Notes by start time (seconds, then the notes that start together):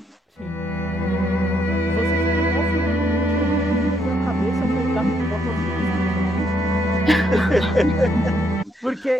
0.39 E2 E3 G3 B4
1.03 F#3
1.67 G3 E4
2.28 G3
2.86 A3 D4
3.44 G3
4.02 F#3 C4 A4
4.60 E3
5.19 E2 E3 B3 G4
5.78 F#3
6.36 G3 A3 B4
6.93 F#3
7.49 E3 G3 B4
8.06 A4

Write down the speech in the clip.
Sim. E vocês com o maior filme cult, o único que me veio à cabeça foi Gato de Botas 2, tá ligado? Porque.